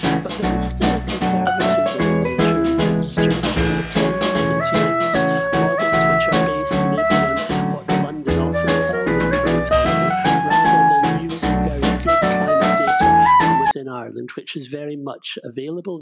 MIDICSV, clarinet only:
0, 0, Header, 1, 2, 480
1, 0, Start_track
1, 0, Key_signature, 3, "major"
1, 0, Tempo, 392927
1, 522, Time_signature, 4, 2, 24, 8
1, 16749, End_track
2, 0, Start_track
2, 0, Title_t, "Clarinet"
2, 0, Program_c, 0, 71
2, 4855, Note_on_c, 0, 73, 88
2, 5625, Note_on_c, 0, 76, 111
2, 5643, Note_off_c, 0, 73, 0
2, 6284, Note_on_c, 0, 73, 82
2, 6302, Note_off_c, 0, 76, 0
2, 7068, Note_on_c, 0, 76, 110
2, 7086, Note_off_c, 0, 73, 0
2, 7733, Note_on_c, 0, 73, 78
2, 7752, Note_off_c, 0, 76, 0
2, 8511, Note_off_c, 0, 73, 0
2, 8518, Note_on_c, 0, 76, 90
2, 9113, Note_off_c, 0, 76, 0
2, 10432, Note_on_c, 0, 74, 103
2, 10601, Note_on_c, 0, 73, 90
2, 10619, Note_off_c, 0, 74, 0
2, 10894, Note_off_c, 0, 73, 0
2, 10901, Note_on_c, 0, 70, 89
2, 11084, Note_on_c, 0, 71, 90
2, 11102, Note_off_c, 0, 70, 0
2, 11376, Note_on_c, 0, 73, 95
2, 11394, Note_off_c, 0, 71, 0
2, 11553, Note_on_c, 0, 74, 98
2, 11571, Note_off_c, 0, 73, 0
2, 11852, Note_off_c, 0, 74, 0
2, 11859, Note_on_c, 0, 75, 103
2, 12033, Note_on_c, 0, 76, 91
2, 12052, Note_off_c, 0, 75, 0
2, 12334, Note_off_c, 0, 76, 0
2, 12342, Note_on_c, 0, 78, 99
2, 12523, Note_on_c, 0, 80, 95
2, 12541, Note_off_c, 0, 78, 0
2, 12820, Note_off_c, 0, 80, 0
2, 12827, Note_on_c, 0, 81, 114
2, 13009, Note_on_c, 0, 80, 98
2, 13028, Note_off_c, 0, 81, 0
2, 13482, Note_off_c, 0, 80, 0
2, 14748, Note_on_c, 0, 76, 106
2, 14930, Note_on_c, 0, 74, 97
2, 14948, Note_off_c, 0, 76, 0
2, 15231, Note_off_c, 0, 74, 0
2, 15239, Note_on_c, 0, 75, 96
2, 15430, Note_on_c, 0, 76, 89
2, 15448, Note_off_c, 0, 75, 0
2, 15718, Note_off_c, 0, 76, 0
2, 15726, Note_on_c, 0, 78, 106
2, 15894, Note_on_c, 0, 80, 105
2, 15912, Note_off_c, 0, 78, 0
2, 16195, Note_on_c, 0, 83, 120
2, 16213, Note_off_c, 0, 80, 0
2, 16368, Note_on_c, 0, 81, 106
2, 16387, Note_off_c, 0, 83, 0
2, 16680, Note_on_c, 0, 80, 103
2, 16698, Note_off_c, 0, 81, 0
2, 16749, Note_off_c, 0, 80, 0
2, 16749, End_track
0, 0, End_of_file